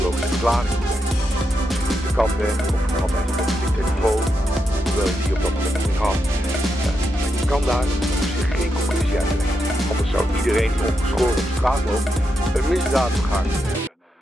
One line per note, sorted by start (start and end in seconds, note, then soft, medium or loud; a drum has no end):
0.00 0.21 C2 loud
0.00 0.20 C4 medium
0.00 0.07 C4 medium
0.00 0.20 F4 medium
0.00 0.20 G4 medium
0.00 0.20 G#4 medium
0.00 0.20 F5 medium
0.12 0.15 C4 medium
0.12 0.25 C4 medium
0.12 0.25 C5 medium
0.12 closed hi-hat soft
0.18 closed hi-hat medium
0.23 0.40 C2 loud
0.23 0.40 C4 medium
0.23 0.40 F4 medium
0.23 0.40 G4 medium
0.23 0.40 G#4 medium
0.23 0.27 F5 medium
0.23 0.40 G#5 medium
0.23 cross-stick medium
0.23 closed hi-hat soft
0.27 closed hi-hat medium
0.32 0.44 B3 medium
0.32 0.37 F4 loud
0.32 0.44 B4 medium
0.32 snare loud
0.32 closed hi-hat medium
0.42 1.09 C2 loud
0.42 0.47 C4 medium
0.42 1.09 C4 medium
0.42 1.09 F4 medium
0.42 1.09 G4 medium
0.42 1.09 G#4 medium
0.42 1.09 G5 medium
0.52 0.70 G#3 medium
0.52 0.59 G#4 loud
0.52 0.70 G#4 medium
0.52 kick loud
0.52 snare medium
0.52 closed hi-hat medium
0.62 0.67 F5 loud
0.72 0.76 F4 medium
0.72 kick medium
0.72 closed hi-hat medium
0.81 1.00 G3 medium
0.81 1.00 G4 medium
0.81 0.89 G#4 medium
0.91 0.96 C5 medium
0.91 open hi-hat loud
0.96 closed hi-hat medium
1.02 1.04 F4 medium
1.02 closed hi-hat soft
1.06 closed hi-hat medium
1.11 1.78 C2 loud
1.11 1.14 B3 medium
1.11 1.29 C4 medium
1.11 1.78 C4 medium
1.11 1.78 E4 medium
1.11 1.78 G4 medium
1.11 1.78 B4 medium
1.11 1.29 C5 loud
1.11 1.78 D5 medium
1.11 kick loud
1.11 closed hi-hat medium
1.11 crash medium
1.21 1.24 D4 medium
1.31 1.36 C4 loud
1.31 closed hi-hat medium
1.41 1.45 B3 medium
1.41 1.59 C4 medium
1.41 1.59 C5 medium
1.41 kick loud
1.51 1.58 D4 medium
1.51 closed hi-hat medium
1.61 1.65 B3 medium
1.70 1.73 B3 medium
1.70 1.83 C4 medium
1.70 1.83 C5 medium
1.70 kick medium
1.70 snare medium
1.70 closed hi-hat medium
1.75 closed hi-hat medium
1.80 1.98 C2 loud
1.80 1.98 C4 medium
1.80 1.83 D4 medium
1.80 1.98 E4 medium
1.80 1.98 G4 medium
1.80 1.98 B4 medium
1.80 1.98 G5 medium
1.80 closed hi-hat medium
1.85 closed hi-hat medium
1.90 1.95 C4 loud
1.90 2.02 C4 medium
1.90 2.02 C5 medium
1.90 snare loud
1.90 closed hi-hat medium
2.00 2.67 C2 loud
2.00 2.05 B3 medium
2.00 2.67 C4 medium
2.00 2.67 E4 medium
2.00 2.67 G4 medium
2.00 2.67 B4 medium
2.00 2.67 E5 medium
2.10 2.28 B3 medium
2.10 2.17 D4 medium
2.10 2.28 B4 medium
2.10 kick loud
2.10 closed hi-hat medium
2.20 2.25 B3 medium
2.20 cross-stick medium
2.29 2.33 B3 medium
2.29 closed hi-hat medium
2.40 2.58 A3 medium
2.40 2.42 D4 medium
2.40 2.58 A4 medium
2.49 2.54 C4 loud
2.49 open hi-hat loud
2.54 closed hi-hat medium
2.59 2.64 B3 medium
2.59 cross-stick medium
2.59 closed hi-hat medium
2.64 closed hi-hat medium
2.69 3.36 C2 loud
2.69 2.87 B3 medium
2.69 3.36 C4 medium
2.69 2.76 D4 medium
2.69 3.36 E4 medium
2.69 3.36 G4 medium
2.69 3.36 B4 medium
2.69 2.87 B4 loud
2.69 3.36 D5 loud
2.69 kick loud
2.69 closed hi-hat medium
2.79 2.84 B3 medium
2.89 2.92 B3 medium
2.89 closed hi-hat medium
2.99 3.17 B3 medium
2.99 3.02 D4 medium
2.99 3.17 B4 loud
2.99 kick loud
3.09 3.13 C4 loud
3.09 closed hi-hat medium
3.19 3.23 B3 medium
3.28 3.40 B3 medium
3.28 3.35 D4 medium
3.28 3.40 B4 medium
3.28 closed hi-hat medium
3.33 closed hi-hat medium
3.38 3.56 C2 loud
3.38 3.43 B3 medium
3.38 3.56 C4 medium
3.38 3.56 E4 medium
3.38 3.56 G4 medium
3.38 3.56 B4 medium
3.38 3.56 G5 medium
3.38 cross-stick medium
3.38 closed hi-hat medium
3.43 closed hi-hat medium
3.48 3.60 B3 medium
3.48 3.51 B3 medium
3.48 3.60 B4 medium
3.48 snare loud
3.58 4.25 C2 loud
3.58 4.25 C4 medium
3.58 3.61 D4 medium
3.58 4.25 E4 medium
3.58 4.25 G4 medium
3.58 4.25 B4 medium
3.58 4.25 E5 loud
3.67 3.86 A3 medium
3.67 3.72 C4 loud
3.67 3.86 A4 loud
3.67 kick loud
3.67 closed hi-hat medium
3.78 3.82 B3 medium
3.87 3.95 D4 medium
3.87 kick medium
3.87 closed hi-hat medium
3.97 4.15 G3 medium
3.97 4.02 B3 medium
3.97 4.15 G4 loud
4.07 4.10 B3 medium
4.07 open hi-hat medium
4.12 closed hi-hat medium
4.17 4.20 D4 medium
4.17 closed hi-hat medium
4.22 closed hi-hat medium
4.27 4.94 C2 loud
4.27 4.32 C4 loud
4.27 4.94 C4 medium
4.27 4.45 E4 medium
4.27 4.94 E4 medium
4.27 4.94 F4 medium
4.27 4.94 G4 medium
4.27 4.94 D5 medium
4.27 4.45 E5 loud
4.27 kick loud
4.27 closed hi-hat medium
4.37 4.42 A3 medium
4.47 4.54 D4 medium
4.47 closed hi-hat medium
4.57 4.61 A3 medium
4.57 4.75 E4 medium
4.57 4.75 E5 loud
4.57 kick loud
4.66 4.69 A3 medium
4.66 closed hi-hat medium
4.77 4.79 D4 medium
4.86 4.91 C4 loud
4.86 4.98 E4 medium
4.86 4.98 E5 medium
4.86 kick medium
4.86 snare medium
4.86 closed hi-hat medium
4.91 closed hi-hat medium
4.96 5.14 C2 loud
4.96 5.01 A3 medium
4.96 5.14 C4 medium
4.96 5.14 E4 medium
4.96 5.14 F4 medium
4.96 5.14 G4 medium
4.96 5.14 F5 medium
4.96 closed hi-hat medium
5.01 closed hi-hat medium
5.06 5.13 D4 medium
5.06 5.18 E4 medium
5.06 5.18 E5 medium
5.06 snare loud
5.16 5.83 C2 loud
5.16 5.21 A3 medium
5.16 5.83 C4 medium
5.16 5.83 E4 medium
5.16 5.83 F4 medium
5.16 5.83 G4 medium
5.16 5.83 E5 loud
5.26 5.29 A3 medium
5.26 5.44 D4 medium
5.26 5.44 D5 medium
5.26 kick loud
5.26 closed hi-hat medium
5.36 5.39 D4 medium
5.36 cross-stick medium
5.46 5.50 C4 loud
5.46 closed hi-hat medium
5.56 5.60 A3 medium
5.56 5.74 C4 medium
5.56 5.74 C5 medium
5.65 5.72 D4 medium
5.65 open hi-hat medium
5.70 closed hi-hat medium
5.75 5.80 A3 medium
5.75 cross-stick medium
5.75 closed hi-hat medium
5.80 closed hi-hat medium
5.85 6.52 C2 medium
5.85 5.88 A3 medium
5.85 6.52 C4 medium
5.85 6.03 C4 medium
5.85 6.52 E4 medium
5.85 6.52 F4 medium
5.85 6.52 G4 medium
5.85 6.03 C5 loud
5.85 6.52 D5 loud
5.85 kick loud
5.85 closed hi-hat medium
5.95 5.98 D4 medium
6.05 6.09 C4 loud
6.05 closed hi-hat medium
6.15 6.19 A3 medium
6.15 6.33 C4 medium
6.15 6.33 C5 medium
6.15 kick loud
6.24 6.32 D4 medium
6.24 closed hi-hat medium
6.35 6.39 A3 medium
6.44 6.47 A3 medium
6.44 6.56 C4 medium
6.44 6.56 C5 medium
6.44 closed hi-hat soft
6.49 closed hi-hat medium
6.54 6.72 C2 medium
6.54 6.72 C4 medium
6.54 6.57 D4 medium
6.54 6.72 E4 medium
6.54 6.72 F4 medium
6.54 6.72 G4 medium
6.54 6.72 F5 medium
6.54 cross-stick medium
6.54 closed hi-hat soft
6.59 closed hi-hat medium
6.64 6.69 C4 loud
6.64 6.76 C4 medium
6.64 6.76 C5 medium
6.64 snare loud
6.64 closed hi-hat medium
6.74 7.41 C2 loud
6.74 6.78 A3 medium
6.74 7.41 C4 medium
6.74 7.41 E4 medium
6.74 7.41 F4 medium
6.74 7.41 G4 medium
6.74 7.41 E5 medium
6.83 6.91 D4 medium
6.83 7.02 D4 medium
6.83 7.02 D5 medium
6.83 kick loud
6.83 snare medium
6.83 closed hi-hat medium
6.93 6.98 A3 medium
7.03 7.06 A3 medium
7.03 kick medium
7.03 closed hi-hat medium
7.13 7.16 D4 medium
7.13 7.31 F4 medium
7.13 7.31 F5 medium
7.23 7.28 C4 loud
7.23 open hi-hat medium
7.28 closed hi-hat medium
7.33 7.38 A3 medium
7.33 closed hi-hat soft
7.38 closed hi-hat medium
7.43 8.10 C2 loud
7.43 7.46 A3 medium
7.43 8.10 B3 medium
7.43 7.61 D4 medium
7.43 8.10 F4 medium
7.43 8.10 G4 medium
7.43 8.10 A4 medium
7.43 8.10 D5 loud
7.43 7.61 D5 loud
7.43 kick loud
7.43 closed hi-hat medium
7.53 7.56 D4 medium
7.62 7.67 B3 loud
7.62 closed hi-hat medium
7.73 7.90 D4 medium
7.73 7.79 F4 loud
7.73 7.90 D5 medium
7.73 kick loud
7.82 7.89 D4 medium
7.82 closed hi-hat medium
7.92 7.97 A3 medium
8.02 8.05 A3 medium
8.02 8.14 D4 medium
8.02 8.14 D5 medium
8.02 kick medium
8.02 snare medium
8.02 closed hi-hat soft
8.07 closed hi-hat medium
8.12 8.30 C2 medium
8.12 8.29 B3 medium
8.12 8.15 D4 medium
8.12 8.29 F4 medium
8.12 8.29 G4 medium
8.12 8.29 A4 medium
8.12 8.29 F5 medium
8.12 closed hi-hat soft
8.17 closed hi-hat medium
8.22 8.27 B3 loud
8.22 8.34 D4 medium
8.22 8.34 D5 loud
8.22 snare loud
8.22 closed hi-hat medium
8.32 8.99 C2 loud
8.32 8.98 B3 medium
8.32 8.98 F4 medium
8.32 8.39 F4 loud
8.32 8.98 G4 medium
8.32 8.98 A4 medium
8.32 8.98 E5 medium
8.41 8.60 B3 medium
8.41 8.49 D4 medium
8.41 8.60 B4 loud
8.41 kick loud
8.41 closed hi-hat medium
8.51 8.56 A3 medium
8.51 cross-stick medium
8.61 8.64 A3 medium
8.61 closed hi-hat medium
8.71 8.89 B3 medium
8.71 8.74 D4 medium
8.71 8.89 B4 loud
8.81 8.86 B3 loud
8.81 open hi-hat medium
8.86 closed hi-hat medium
8.91 8.98 F4 loud
8.91 cross-stick medium
8.91 closed hi-hat soft
8.96 closed hi-hat medium
9.00 9.68 C2 medium
9.00 9.68 B3 medium
9.00 9.19 D4 medium
9.00 9.08 D4 medium
9.00 9.68 F4 medium
9.00 9.68 G4 medium
9.00 9.68 A4 medium
9.00 9.19 D5 loud
9.00 9.68 D5 loud
9.00 kick loud
9.00 closed hi-hat medium
9.11 9.15 A3 medium
9.20 9.23 A3 medium
9.20 closed hi-hat medium
9.30 9.48 D4 medium
9.30 9.33 D4 medium
9.30 9.48 D5 medium
9.30 kick loud
9.40 9.45 B3 loud
9.40 closed hi-hat medium
9.51 9.57 F4 loud
9.60 9.72 D4 medium
9.60 9.67 D4 medium
9.60 9.72 D5 medium
9.60 closed hi-hat soft
9.65 closed hi-hat medium
9.70 9.88 C2 loud
9.70 9.75 A3 medium
9.70 9.87 B3 medium
9.70 9.87 F4 medium
9.70 9.87 G4 medium
9.70 9.87 A4 medium
9.70 9.87 F5 medium
9.70 cross-stick medium
9.70 closed hi-hat soft
9.75 closed hi-hat medium
9.79 9.83 A3 medium
9.79 9.92 D4 medium
9.79 9.92 D5 medium
9.79 snare loud
9.90 10.57 C2 loud
9.90 10.56 B3 medium
9.90 9.93 D4 medium
9.90 10.56 F4 medium
9.90 10.56 G4 medium
9.90 10.56 A4 medium
9.90 10.56 E5 medium
9.99 10.17 B3 medium
9.99 10.04 B3 loud
9.99 10.17 B4 medium
9.99 kick loud
9.99 closed hi-hat medium
10.10 10.16 F4 loud
10.19 10.26 D4 medium
10.19 kick medium
10.19 closed hi-hat medium
10.29 10.34 A3 medium
10.29 10.47 B3 medium
10.29 10.47 B4 loud
10.39 10.42 A3 medium
10.39 open hi-hat medium
10.44 closed hi-hat medium
10.49 10.52 D4 medium
10.49 closed hi-hat soft
10.54 closed hi-hat medium
10.58 11.26 C2 loud
10.58 10.76 C4 medium
10.58 11.26 C4 medium
10.58 11.26 F4 medium
10.58 10.63 F4 loud
10.58 11.26 G4 medium
10.58 11.26 G#4 medium
10.58 10.76 C5 loud
10.58 11.26 F5 medium
10.58 kick loud
10.58 closed hi-hat medium
10.69 10.75 G#4 loud
10.78 10.85 G4 medium
10.78 closed hi-hat medium
10.88 10.93 C4 medium
10.88 11.06 C4 medium
10.88 11.06 C5 loud
10.88 kick loud
10.98 11.01 C4 medium
10.98 closed hi-hat medium
11.08 11.11 G4 medium
11.18 11.30 C4 medium
11.18 11.22 F4 loud
11.18 11.30 C5 medium
11.18 kick medium
11.18 snare medium
11.18 closed hi-hat soft
11.23 closed hi-hat medium
11.28 11.46 C2 loud
11.28 11.45 C4 medium
11.28 11.45 F4 medium
11.28 11.45 G4 medium
11.28 11.35 G#4 loud
11.28 11.45 G#4 medium
11.28 11.45 G#5 medium
11.28 closed hi-hat soft
11.32 closed hi-hat medium
11.37 11.50 C4 medium
11.37 11.44 G4 medium
11.37 11.50 C5 loud
11.37 snare loud
11.37 closed hi-hat medium
11.48 12.15 C2 loud
11.48 11.52 C4 medium
11.48 12.14 C4 medium
11.48 12.14 F4 medium
11.48 12.14 G4 medium
11.48 12.14 G#4 medium
11.48 12.14 G5 medium
11.57 11.75 C4 medium
11.57 11.60 C4 medium
11.57 11.75 C5 loud
11.57 kick loud
11.57 closed hi-hat medium
11.67 11.70 G4 medium
11.67 cross-stick medium
11.77 11.82 F4 loud
11.77 closed hi-hat medium
11.87 12.05 G#3 medium
11.87 12.05 G#4 loud
11.87 11.94 G#4 loud
11.97 12.04 G4 medium
11.97 open hi-hat loud
12.02 closed hi-hat medium
12.07 12.11 C4 medium
12.07 cross-stick medium
12.07 closed hi-hat soft
12.11 closed hi-hat medium
12.16 12.84 C2 loud
12.16 12.83 C4 medium
12.16 12.34 C4 medium
12.16 12.19 C4 medium
12.16 12.83 F4 medium
12.16 12.83 G4 medium
12.16 12.83 G#4 medium
12.16 12.34 C5 loud
12.16 12.83 F5 medium
12.16 kick loud
12.16 closed hi-hat medium
12.27 12.29 G4 medium
12.36 12.41 F4 loud
12.36 closed hi-hat medium
12.46 12.64 C4 medium
12.46 12.53 G#4 loud
12.46 12.64 C5 medium
12.46 kick loud
12.56 12.63 G4 medium
12.56 closed hi-hat medium
12.66 12.71 C4 medium
12.76 12.88 C4 medium
12.76 12.79 C4 medium
12.76 12.88 C5 medium
12.76 closed hi-hat soft
12.81 closed hi-hat medium
12.86 13.04 C2 loud
12.86 13.03 C4 medium
12.86 13.03 F4 medium
12.86 13.03 G4 medium
12.86 12.89 G4 medium
12.86 13.03 G#4 medium
12.86 13.03 G#5 medium
12.86 cross-stick medium
12.86 closed hi-hat medium
12.91 closed hi-hat medium
12.95 13.08 B3 medium
12.95 13.00 F4 loud
12.95 13.08 B4 medium
12.95 snare loud
12.95 closed hi-hat medium
13.06 13.72 C2 loud
13.06 13.72 C4 medium
13.06 13.72 F4 medium
13.06 13.72 G4 medium
13.06 13.12 G#4 loud
13.06 13.72 G#4 medium
13.06 13.72 G5 loud
13.15 13.33 G#3 medium
13.15 13.22 G4 medium
13.15 13.33 G#4 medium
13.15 kick loud
13.15 snare medium
13.15 closed hi-hat medium
13.26 13.30 C4 medium
13.35 13.38 C4 medium
13.35 kick medium
13.35 closed hi-hat medium
13.45 13.63 G3 medium
13.45 13.63 G4 medium
13.45 13.48 G4 medium
13.45 high tom medium
13.55 13.59 F4 loud
13.55 open hi-hat loud
13.55 mid tom medium
13.60 closed hi-hat medium
13.65 13.72 G#4 loud
13.65 closed hi-hat medium
13.65 mid tom medium
13.69 13.87 C3 medium
13.69 13.87 C4 medium
13.69 closed hi-hat medium
13.74 13.77 B3 medium
13.74 13.87 C4 medium
13.74 13.87 D4 medium
13.74 13.87 E4 medium
13.74 13.87 G4 medium
13.74 13.87 B4 medium
13.74 13.87 D5 medium
13.74 downlifter medium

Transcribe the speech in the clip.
logische verklaring voor zijn. Misschien liep de kat weg of vergat hij zijn mobiele telefoon, hoewel je die op dat moment nog niet had. Uh, maar je kan daar op zich geen conclusie uit trekken. Anders zou iedereen die ongeschoren op straat loopt een misdaad begaan kunnen hebben.